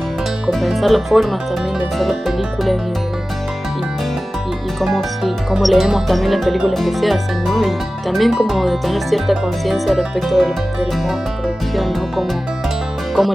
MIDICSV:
0, 0, Header, 1, 5, 480
1, 0, Start_track
1, 0, Key_signature, 0, "major"
1, 0, Tempo, 346021
1, 257, Time_signature, 4, 2, 24, 8
1, 18385, End_track
2, 0, Start_track
2, 0, Title_t, "Mandolin"
2, 0, Program_c, 0, 25
2, 17, Note_on_c, 0, 71, 84
2, 246, Note_off_c, 0, 71, 0
2, 253, Note_on_c, 0, 72, 84
2, 495, Note_off_c, 0, 72, 0
2, 500, Note_on_c, 0, 74, 87
2, 728, Note_off_c, 0, 74, 0
2, 734, Note_on_c, 0, 76, 94
2, 976, Note_off_c, 0, 76, 0
2, 981, Note_on_c, 0, 73, 94
2, 1208, Note_off_c, 0, 73, 0
2, 1217, Note_on_c, 0, 74, 91
2, 1458, Note_off_c, 0, 74, 0
2, 1465, Note_on_c, 0, 65, 70
2, 1691, Note_off_c, 0, 65, 0
2, 1698, Note_on_c, 0, 69, 73
2, 1938, Note_off_c, 0, 69, 0
2, 1944, Note_on_c, 0, 72, 99
2, 2170, Note_off_c, 0, 72, 0
2, 2178, Note_on_c, 0, 74, 101
2, 2326, Note_off_c, 0, 74, 0
2, 2331, Note_on_c, 0, 72, 78
2, 2489, Note_off_c, 0, 72, 0
2, 2494, Note_on_c, 0, 74, 88
2, 2652, Note_off_c, 0, 74, 0
2, 2658, Note_on_c, 0, 76, 92
2, 2899, Note_off_c, 0, 76, 0
2, 2901, Note_on_c, 0, 74, 90
2, 3125, Note_off_c, 0, 74, 0
2, 3130, Note_on_c, 0, 72, 79
2, 3374, Note_off_c, 0, 72, 0
2, 3380, Note_on_c, 0, 69, 99
2, 3522, Note_off_c, 0, 69, 0
2, 4822, Note_on_c, 0, 84, 106
2, 5052, Note_off_c, 0, 84, 0
2, 5063, Note_on_c, 0, 83, 85
2, 5300, Note_off_c, 0, 83, 0
2, 5306, Note_on_c, 0, 79, 99
2, 5534, Note_off_c, 0, 79, 0
2, 5541, Note_on_c, 0, 77, 90
2, 5783, Note_off_c, 0, 77, 0
2, 5786, Note_on_c, 0, 81, 102
2, 6013, Note_off_c, 0, 81, 0
2, 6018, Note_on_c, 0, 83, 97
2, 6262, Note_off_c, 0, 83, 0
2, 6271, Note_on_c, 0, 84, 105
2, 6494, Note_off_c, 0, 84, 0
2, 6499, Note_on_c, 0, 81, 89
2, 6742, Note_off_c, 0, 81, 0
2, 6748, Note_on_c, 0, 80, 100
2, 6975, Note_off_c, 0, 80, 0
2, 6980, Note_on_c, 0, 79, 84
2, 7224, Note_off_c, 0, 79, 0
2, 7234, Note_on_c, 0, 77, 98
2, 7459, Note_off_c, 0, 77, 0
2, 7462, Note_on_c, 0, 76, 92
2, 7705, Note_off_c, 0, 76, 0
2, 7711, Note_on_c, 0, 75, 93
2, 7938, Note_off_c, 0, 75, 0
2, 7944, Note_on_c, 0, 77, 99
2, 8186, Note_off_c, 0, 77, 0
2, 8192, Note_on_c, 0, 76, 102
2, 8419, Note_off_c, 0, 76, 0
2, 8428, Note_on_c, 0, 74, 89
2, 8668, Note_off_c, 0, 74, 0
2, 8675, Note_on_c, 0, 73, 92
2, 8897, Note_off_c, 0, 73, 0
2, 8902, Note_on_c, 0, 72, 77
2, 9145, Note_off_c, 0, 72, 0
2, 9156, Note_on_c, 0, 77, 100
2, 9295, Note_off_c, 0, 77, 0
2, 9865, Note_on_c, 0, 79, 99
2, 10105, Note_off_c, 0, 79, 0
2, 10111, Note_on_c, 0, 81, 100
2, 10338, Note_off_c, 0, 81, 0
2, 10345, Note_on_c, 0, 83, 102
2, 10585, Note_off_c, 0, 83, 0
2, 10590, Note_on_c, 0, 84, 113
2, 10818, Note_off_c, 0, 84, 0
2, 10827, Note_on_c, 0, 83, 94
2, 11067, Note_off_c, 0, 83, 0
2, 11073, Note_on_c, 0, 74, 75
2, 11298, Note_on_c, 0, 79, 96
2, 11299, Note_off_c, 0, 74, 0
2, 11541, Note_off_c, 0, 79, 0
2, 11546, Note_on_c, 0, 83, 105
2, 11775, Note_off_c, 0, 83, 0
2, 11780, Note_on_c, 0, 84, 115
2, 12459, Note_off_c, 0, 84, 0
2, 12506, Note_on_c, 0, 81, 108
2, 12732, Note_off_c, 0, 81, 0
2, 12737, Note_on_c, 0, 79, 85
2, 12978, Note_off_c, 0, 79, 0
2, 12984, Note_on_c, 0, 77, 96
2, 13212, Note_off_c, 0, 77, 0
2, 13218, Note_on_c, 0, 76, 90
2, 13460, Note_off_c, 0, 76, 0
2, 13460, Note_on_c, 0, 74, 96
2, 13690, Note_off_c, 0, 74, 0
2, 13696, Note_on_c, 0, 76, 113
2, 13939, Note_off_c, 0, 76, 0
2, 13946, Note_on_c, 0, 74, 86
2, 14173, Note_off_c, 0, 74, 0
2, 14181, Note_on_c, 0, 72, 92
2, 14421, Note_off_c, 0, 72, 0
2, 14427, Note_on_c, 0, 71, 92
2, 14651, Note_off_c, 0, 71, 0
2, 14657, Note_on_c, 0, 72, 88
2, 14899, Note_off_c, 0, 72, 0
2, 14905, Note_on_c, 0, 74, 96
2, 15132, Note_off_c, 0, 74, 0
2, 15142, Note_on_c, 0, 76, 92
2, 15374, Note_off_c, 0, 76, 0
2, 15390, Note_on_c, 0, 76, 91
2, 16524, Note_off_c, 0, 76, 0
2, 17302, Note_on_c, 0, 76, 101
2, 17528, Note_off_c, 0, 76, 0
2, 17535, Note_on_c, 0, 77, 109
2, 17775, Note_off_c, 0, 77, 0
2, 17780, Note_on_c, 0, 69, 75
2, 18007, Note_off_c, 0, 69, 0
2, 18015, Note_on_c, 0, 72, 98
2, 18255, Note_off_c, 0, 72, 0
2, 18261, Note_on_c, 0, 76, 98
2, 18385, Note_off_c, 0, 76, 0
2, 18385, End_track
3, 0, Start_track
3, 0, Title_t, "Five-string banjo"
3, 0, Program_c, 1, 105
3, 0, Note_on_c, 1, 60, 55
3, 0, Note_on_c, 1, 64, 60
3, 19, Note_on_c, 1, 55, 58
3, 212, Note_off_c, 1, 64, 0
3, 238, Note_off_c, 1, 55, 0
3, 254, Note_on_c, 1, 55, 82
3, 357, Note_off_c, 1, 55, 0
3, 357, Note_on_c, 1, 57, 77
3, 733, Note_on_c, 1, 64, 64
3, 737, Note_off_c, 1, 57, 0
3, 981, Note_on_c, 1, 57, 72
3, 1207, Note_off_c, 1, 60, 0
3, 1212, Note_on_c, 1, 60, 66
3, 1414, Note_off_c, 1, 64, 0
3, 1461, Note_on_c, 1, 64, 60
3, 1650, Note_off_c, 1, 57, 0
3, 1696, Note_on_c, 1, 57, 64
3, 1894, Note_off_c, 1, 60, 0
3, 1943, Note_on_c, 1, 60, 59
3, 2130, Note_off_c, 1, 64, 0
3, 2160, Note_off_c, 1, 60, 0
3, 2176, Note_on_c, 1, 60, 66
3, 2177, Note_off_c, 1, 57, 0
3, 2423, Note_on_c, 1, 67, 59
3, 2657, Note_on_c, 1, 62, 65
3, 2857, Note_off_c, 1, 60, 0
3, 2907, Note_on_c, 1, 57, 71
3, 3091, Note_off_c, 1, 67, 0
3, 3140, Note_on_c, 1, 67, 67
3, 3368, Note_off_c, 1, 57, 0
3, 3384, Note_on_c, 1, 57, 60
3, 3602, Note_off_c, 1, 67, 0
3, 3619, Note_on_c, 1, 67, 57
3, 3852, Note_off_c, 1, 57, 0
3, 3868, Note_on_c, 1, 57, 58
3, 4095, Note_off_c, 1, 57, 0
3, 4100, Note_off_c, 1, 67, 0
3, 4101, Note_on_c, 1, 55, 79
3, 4343, Note_off_c, 1, 62, 0
3, 4348, Note_on_c, 1, 62, 60
3, 4579, Note_on_c, 1, 67, 65
3, 4821, Note_off_c, 1, 55, 0
3, 4826, Note_on_c, 1, 55, 75
3, 5040, Note_off_c, 1, 67, 0
3, 5056, Note_on_c, 1, 67, 69
3, 5298, Note_off_c, 1, 62, 0
3, 5303, Note_on_c, 1, 62, 59
3, 5495, Note_off_c, 1, 55, 0
3, 5534, Note_on_c, 1, 59, 59
3, 5739, Note_off_c, 1, 67, 0
3, 5787, Note_on_c, 1, 55, 55
3, 5974, Note_off_c, 1, 62, 0
3, 6004, Note_off_c, 1, 55, 0
3, 6020, Note_on_c, 1, 55, 78
3, 6218, Note_off_c, 1, 59, 0
3, 6273, Note_on_c, 1, 59, 61
3, 6489, Note_off_c, 1, 55, 0
3, 6506, Note_on_c, 1, 55, 62
3, 6749, Note_on_c, 1, 62, 61
3, 6939, Note_off_c, 1, 59, 0
3, 6985, Note_on_c, 1, 59, 73
3, 7185, Note_off_c, 1, 55, 0
3, 7233, Note_on_c, 1, 55, 59
3, 7418, Note_off_c, 1, 62, 0
3, 7461, Note_on_c, 1, 62, 58
3, 7664, Note_off_c, 1, 59, 0
3, 7712, Note_on_c, 1, 59, 58
3, 7900, Note_off_c, 1, 55, 0
3, 7944, Note_off_c, 1, 62, 0
3, 7946, Note_off_c, 1, 59, 0
3, 7947, Note_on_c, 1, 55, 76
3, 8046, Note_off_c, 1, 55, 0
3, 8046, Note_on_c, 1, 57, 79
3, 8196, Note_on_c, 1, 60, 62
3, 8411, Note_off_c, 1, 57, 0
3, 8428, Note_on_c, 1, 57, 63
3, 8673, Note_on_c, 1, 65, 57
3, 8862, Note_off_c, 1, 60, 0
3, 8908, Note_on_c, 1, 60, 67
3, 9106, Note_off_c, 1, 57, 0
3, 9153, Note_on_c, 1, 57, 61
3, 9340, Note_off_c, 1, 65, 0
3, 9381, Note_on_c, 1, 65, 58
3, 9586, Note_off_c, 1, 60, 0
3, 9631, Note_on_c, 1, 60, 60
3, 9820, Note_off_c, 1, 57, 0
3, 9856, Note_off_c, 1, 60, 0
3, 9862, Note_on_c, 1, 59, 73
3, 9865, Note_off_c, 1, 65, 0
3, 10111, Note_on_c, 1, 67, 62
3, 10341, Note_on_c, 1, 62, 67
3, 10542, Note_off_c, 1, 59, 0
3, 10582, Note_on_c, 1, 55, 76
3, 10813, Note_off_c, 1, 67, 0
3, 10818, Note_on_c, 1, 67, 71
3, 11022, Note_off_c, 1, 62, 0
3, 11064, Note_off_c, 1, 55, 0
3, 11070, Note_on_c, 1, 55, 61
3, 11299, Note_off_c, 1, 67, 0
3, 11305, Note_on_c, 1, 67, 57
3, 11544, Note_off_c, 1, 55, 0
3, 11550, Note_on_c, 1, 55, 61
3, 11777, Note_off_c, 1, 55, 0
3, 11782, Note_on_c, 1, 55, 81
3, 12030, Note_on_c, 1, 60, 63
3, 12243, Note_off_c, 1, 55, 0
3, 12259, Note_on_c, 1, 55, 68
3, 12507, Note_on_c, 1, 64, 61
3, 12697, Note_off_c, 1, 60, 0
3, 12738, Note_on_c, 1, 60, 67
3, 12939, Note_off_c, 1, 55, 0
3, 12985, Note_on_c, 1, 55, 59
3, 13174, Note_off_c, 1, 64, 0
3, 13218, Note_on_c, 1, 64, 59
3, 13247, Note_off_c, 1, 67, 0
3, 13418, Note_off_c, 1, 60, 0
3, 13465, Note_on_c, 1, 60, 59
3, 13653, Note_off_c, 1, 55, 0
3, 13678, Note_off_c, 1, 64, 0
3, 13695, Note_on_c, 1, 64, 68
3, 13700, Note_off_c, 1, 60, 0
3, 13945, Note_on_c, 1, 55, 59
3, 14180, Note_on_c, 1, 60, 65
3, 14419, Note_off_c, 1, 64, 0
3, 14424, Note_on_c, 1, 64, 61
3, 14612, Note_off_c, 1, 55, 0
3, 14662, Note_on_c, 1, 67, 71
3, 14899, Note_off_c, 1, 60, 0
3, 14904, Note_on_c, 1, 60, 56
3, 15091, Note_off_c, 1, 64, 0
3, 15138, Note_on_c, 1, 64, 53
3, 15339, Note_off_c, 1, 67, 0
3, 15384, Note_on_c, 1, 67, 60
3, 15618, Note_off_c, 1, 64, 0
3, 15618, Note_off_c, 1, 67, 0
3, 15618, Note_on_c, 1, 57, 78
3, 15867, Note_on_c, 1, 64, 63
3, 16089, Note_off_c, 1, 57, 0
3, 16094, Note_on_c, 1, 57, 62
3, 16336, Note_off_c, 1, 60, 0
3, 16342, Note_on_c, 1, 60, 56
3, 16532, Note_off_c, 1, 64, 0
3, 16574, Note_on_c, 1, 64, 64
3, 16774, Note_off_c, 1, 57, 0
3, 16804, Note_off_c, 1, 60, 0
3, 16821, Note_on_c, 1, 60, 61
3, 17051, Note_on_c, 1, 67, 59
3, 17253, Note_off_c, 1, 64, 0
3, 17297, Note_on_c, 1, 64, 58
3, 17488, Note_off_c, 1, 60, 0
3, 17532, Note_on_c, 1, 55, 76
3, 17533, Note_off_c, 1, 64, 0
3, 17533, Note_off_c, 1, 67, 0
3, 17626, Note_off_c, 1, 55, 0
3, 17626, Note_on_c, 1, 57, 83
3, 17773, Note_on_c, 1, 60, 61
3, 18005, Note_on_c, 1, 62, 68
3, 18011, Note_off_c, 1, 57, 0
3, 18260, Note_on_c, 1, 67, 58
3, 18385, Note_off_c, 1, 60, 0
3, 18385, Note_off_c, 1, 62, 0
3, 18385, Note_off_c, 1, 67, 0
3, 18385, End_track
4, 0, Start_track
4, 0, Title_t, "Steel-string acoustic guitar"
4, 0, Program_c, 2, 25
4, 0, Note_on_c, 2, 43, 92
4, 0, Note_on_c, 2, 52, 92
4, 0, Note_on_c, 2, 55, 93
4, 0, Note_on_c, 2, 60, 100
4, 0, Note_on_c, 2, 64, 103
4, 209, Note_off_c, 2, 43, 0
4, 226, Note_off_c, 2, 52, 0
4, 232, Note_off_c, 2, 55, 0
4, 237, Note_off_c, 2, 60, 0
4, 242, Note_off_c, 2, 64, 0
4, 254, Note_on_c, 2, 45, 88
4, 727, Note_on_c, 2, 52, 83
4, 736, Note_on_c, 2, 57, 89
4, 750, Note_on_c, 2, 60, 100
4, 759, Note_on_c, 2, 64, 89
4, 1170, Note_off_c, 2, 45, 0
4, 1189, Note_off_c, 2, 52, 0
4, 1194, Note_off_c, 2, 57, 0
4, 1200, Note_off_c, 2, 60, 0
4, 1205, Note_off_c, 2, 64, 0
4, 1224, Note_on_c, 2, 59, 89
4, 1678, Note_off_c, 2, 59, 0
4, 1697, Note_on_c, 2, 48, 90
4, 2155, Note_off_c, 2, 48, 0
4, 2170, Note_on_c, 2, 50, 87
4, 2631, Note_off_c, 2, 50, 0
4, 2647, Note_on_c, 2, 50, 83
4, 2662, Note_on_c, 2, 57, 84
4, 2672, Note_on_c, 2, 60, 87
4, 2680, Note_on_c, 2, 65, 97
4, 2880, Note_off_c, 2, 65, 0
4, 2891, Note_off_c, 2, 50, 0
4, 2896, Note_on_c, 2, 65, 64
4, 2899, Note_off_c, 2, 57, 0
4, 2904, Note_off_c, 2, 60, 0
4, 2926, Note_on_c, 2, 60, 53
4, 3125, Note_off_c, 2, 65, 0
4, 3131, Note_on_c, 2, 47, 83
4, 3140, Note_off_c, 2, 60, 0
4, 3593, Note_off_c, 2, 47, 0
4, 3619, Note_on_c, 2, 45, 96
4, 4078, Note_off_c, 2, 45, 0
4, 4090, Note_on_c, 2, 43, 86
4, 4564, Note_on_c, 2, 50, 93
4, 4573, Note_on_c, 2, 55, 91
4, 4586, Note_on_c, 2, 59, 88
4, 4596, Note_on_c, 2, 67, 102
4, 5011, Note_off_c, 2, 43, 0
4, 5031, Note_off_c, 2, 50, 0
4, 5035, Note_off_c, 2, 55, 0
4, 5042, Note_off_c, 2, 59, 0
4, 5047, Note_off_c, 2, 67, 0
4, 5059, Note_on_c, 2, 50, 87
4, 5507, Note_off_c, 2, 50, 0
4, 5523, Note_on_c, 2, 50, 91
4, 5535, Note_on_c, 2, 55, 88
4, 5549, Note_on_c, 2, 59, 99
4, 5553, Note_on_c, 2, 67, 109
4, 5765, Note_off_c, 2, 67, 0
4, 5772, Note_off_c, 2, 50, 0
4, 5778, Note_off_c, 2, 55, 0
4, 5782, Note_on_c, 2, 67, 57
4, 5784, Note_off_c, 2, 59, 0
4, 5812, Note_on_c, 2, 59, 47
4, 6010, Note_off_c, 2, 67, 0
4, 6021, Note_on_c, 2, 43, 91
4, 6025, Note_off_c, 2, 59, 0
4, 6490, Note_on_c, 2, 50, 75
4, 6504, Note_on_c, 2, 55, 91
4, 6514, Note_on_c, 2, 59, 89
4, 6521, Note_on_c, 2, 67, 101
4, 6938, Note_off_c, 2, 43, 0
4, 6955, Note_off_c, 2, 50, 0
4, 6962, Note_off_c, 2, 55, 0
4, 6967, Note_off_c, 2, 59, 0
4, 6971, Note_off_c, 2, 67, 0
4, 6982, Note_on_c, 2, 45, 90
4, 7441, Note_off_c, 2, 45, 0
4, 7460, Note_on_c, 2, 43, 94
4, 7920, Note_off_c, 2, 43, 0
4, 7952, Note_on_c, 2, 41, 85
4, 8419, Note_on_c, 2, 53, 75
4, 8431, Note_on_c, 2, 57, 88
4, 8440, Note_on_c, 2, 60, 97
4, 8449, Note_on_c, 2, 65, 99
4, 8864, Note_off_c, 2, 41, 0
4, 8880, Note_off_c, 2, 53, 0
4, 8886, Note_off_c, 2, 57, 0
4, 8891, Note_off_c, 2, 60, 0
4, 8895, Note_off_c, 2, 65, 0
4, 8909, Note_on_c, 2, 48, 86
4, 9375, Note_on_c, 2, 53, 92
4, 9389, Note_on_c, 2, 57, 103
4, 9397, Note_on_c, 2, 60, 101
4, 9407, Note_on_c, 2, 65, 109
4, 9822, Note_off_c, 2, 48, 0
4, 9838, Note_off_c, 2, 53, 0
4, 9845, Note_off_c, 2, 57, 0
4, 9849, Note_off_c, 2, 60, 0
4, 9854, Note_off_c, 2, 65, 0
4, 9856, Note_on_c, 2, 43, 87
4, 10344, Note_on_c, 2, 50, 80
4, 10352, Note_on_c, 2, 55, 87
4, 10366, Note_on_c, 2, 59, 84
4, 10375, Note_on_c, 2, 67, 101
4, 10574, Note_off_c, 2, 67, 0
4, 10583, Note_off_c, 2, 50, 0
4, 10587, Note_off_c, 2, 55, 0
4, 10591, Note_on_c, 2, 67, 67
4, 10594, Note_off_c, 2, 59, 0
4, 10626, Note_on_c, 2, 59, 50
4, 10775, Note_off_c, 2, 43, 0
4, 10816, Note_off_c, 2, 67, 0
4, 10832, Note_on_c, 2, 45, 85
4, 10833, Note_off_c, 2, 59, 0
4, 11286, Note_off_c, 2, 45, 0
4, 11309, Note_on_c, 2, 47, 97
4, 11764, Note_off_c, 2, 47, 0
4, 11785, Note_on_c, 2, 48, 88
4, 12249, Note_on_c, 2, 52, 91
4, 12266, Note_on_c, 2, 55, 88
4, 12276, Note_on_c, 2, 60, 99
4, 12283, Note_on_c, 2, 64, 91
4, 12485, Note_off_c, 2, 64, 0
4, 12494, Note_off_c, 2, 52, 0
4, 12502, Note_on_c, 2, 64, 61
4, 12503, Note_off_c, 2, 55, 0
4, 12508, Note_off_c, 2, 60, 0
4, 12533, Note_on_c, 2, 60, 54
4, 12697, Note_off_c, 2, 48, 0
4, 12730, Note_off_c, 2, 64, 0
4, 12735, Note_on_c, 2, 43, 90
4, 12745, Note_off_c, 2, 60, 0
4, 13204, Note_on_c, 2, 52, 85
4, 13214, Note_on_c, 2, 55, 91
4, 13227, Note_on_c, 2, 60, 99
4, 13234, Note_on_c, 2, 64, 103
4, 13442, Note_off_c, 2, 64, 0
4, 13451, Note_off_c, 2, 52, 0
4, 13456, Note_off_c, 2, 55, 0
4, 13459, Note_on_c, 2, 64, 62
4, 13462, Note_off_c, 2, 60, 0
4, 13489, Note_on_c, 2, 60, 51
4, 13652, Note_off_c, 2, 43, 0
4, 13688, Note_off_c, 2, 64, 0
4, 13701, Note_on_c, 2, 48, 86
4, 13703, Note_off_c, 2, 60, 0
4, 14168, Note_on_c, 2, 52, 83
4, 14178, Note_on_c, 2, 55, 82
4, 14190, Note_on_c, 2, 60, 85
4, 14200, Note_on_c, 2, 64, 105
4, 14614, Note_off_c, 2, 48, 0
4, 14631, Note_off_c, 2, 52, 0
4, 14636, Note_off_c, 2, 55, 0
4, 14642, Note_off_c, 2, 60, 0
4, 14647, Note_off_c, 2, 64, 0
4, 14655, Note_on_c, 2, 43, 90
4, 15126, Note_on_c, 2, 52, 103
4, 15141, Note_on_c, 2, 55, 92
4, 15151, Note_on_c, 2, 60, 102
4, 15162, Note_on_c, 2, 64, 111
4, 15362, Note_off_c, 2, 64, 0
4, 15370, Note_off_c, 2, 52, 0
4, 15378, Note_off_c, 2, 55, 0
4, 15378, Note_on_c, 2, 64, 67
4, 15383, Note_off_c, 2, 60, 0
4, 15413, Note_on_c, 2, 60, 51
4, 15570, Note_off_c, 2, 43, 0
4, 15606, Note_off_c, 2, 64, 0
4, 15623, Note_off_c, 2, 60, 0
4, 16091, Note_on_c, 2, 52, 76
4, 16108, Note_on_c, 2, 57, 87
4, 16117, Note_on_c, 2, 60, 88
4, 16124, Note_on_c, 2, 64, 92
4, 16551, Note_off_c, 2, 52, 0
4, 16559, Note_off_c, 2, 57, 0
4, 16564, Note_off_c, 2, 60, 0
4, 16567, Note_off_c, 2, 64, 0
4, 16579, Note_on_c, 2, 59, 82
4, 17035, Note_off_c, 2, 59, 0
4, 17062, Note_on_c, 2, 48, 98
4, 17515, Note_off_c, 2, 48, 0
4, 17535, Note_on_c, 2, 50, 90
4, 17991, Note_off_c, 2, 50, 0
4, 18008, Note_on_c, 2, 50, 82
4, 18022, Note_on_c, 2, 57, 89
4, 18029, Note_on_c, 2, 60, 87
4, 18038, Note_on_c, 2, 65, 95
4, 18385, Note_off_c, 2, 50, 0
4, 18385, Note_off_c, 2, 57, 0
4, 18385, Note_off_c, 2, 60, 0
4, 18385, Note_off_c, 2, 65, 0
4, 18385, End_track
5, 0, Start_track
5, 0, Title_t, "Upright bass"
5, 0, Program_c, 3, 32
5, 0, Note_on_c, 3, 35, 86
5, 181, Note_off_c, 3, 35, 0
5, 253, Note_on_c, 3, 33, 89
5, 607, Note_off_c, 3, 33, 0
5, 735, Note_on_c, 3, 33, 86
5, 1144, Note_off_c, 3, 33, 0
5, 1216, Note_on_c, 3, 35, 80
5, 1625, Note_off_c, 3, 35, 0
5, 1694, Note_on_c, 3, 36, 83
5, 2104, Note_off_c, 3, 36, 0
5, 2178, Note_on_c, 3, 38, 90
5, 2884, Note_off_c, 3, 38, 0
5, 3141, Note_on_c, 3, 33, 83
5, 3846, Note_off_c, 3, 33, 0
5, 4103, Note_on_c, 3, 31, 93
5, 4808, Note_off_c, 3, 31, 0
5, 5059, Note_on_c, 3, 38, 87
5, 5766, Note_off_c, 3, 38, 0
5, 6024, Note_on_c, 3, 31, 90
5, 6730, Note_off_c, 3, 31, 0
5, 6986, Note_on_c, 3, 33, 85
5, 7395, Note_off_c, 3, 33, 0
5, 7468, Note_on_c, 3, 31, 91
5, 7876, Note_off_c, 3, 31, 0
5, 7943, Note_on_c, 3, 29, 96
5, 8649, Note_off_c, 3, 29, 0
5, 8909, Note_on_c, 3, 36, 89
5, 9613, Note_off_c, 3, 36, 0
5, 9870, Note_on_c, 3, 31, 90
5, 10573, Note_off_c, 3, 31, 0
5, 10826, Note_on_c, 3, 38, 87
5, 11530, Note_off_c, 3, 38, 0
5, 11783, Note_on_c, 3, 36, 96
5, 12487, Note_off_c, 3, 36, 0
5, 12746, Note_on_c, 3, 31, 85
5, 13448, Note_off_c, 3, 31, 0
5, 13698, Note_on_c, 3, 36, 94
5, 14403, Note_off_c, 3, 36, 0
5, 14656, Note_on_c, 3, 31, 82
5, 15361, Note_off_c, 3, 31, 0
5, 15613, Note_on_c, 3, 33, 91
5, 15967, Note_off_c, 3, 33, 0
5, 16099, Note_on_c, 3, 33, 89
5, 16506, Note_off_c, 3, 33, 0
5, 16576, Note_on_c, 3, 35, 88
5, 16984, Note_off_c, 3, 35, 0
5, 17056, Note_on_c, 3, 36, 87
5, 17464, Note_off_c, 3, 36, 0
5, 17537, Note_on_c, 3, 38, 97
5, 18240, Note_off_c, 3, 38, 0
5, 18385, End_track
0, 0, End_of_file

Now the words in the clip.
pensar las formas también de hacer las películas y de y, y, cómo, cómo leemos también las películas que se hacen, ¿no? Y también como de tener cierta conciencia respecto de los, de los modos de producción, ¿no? Como, cómo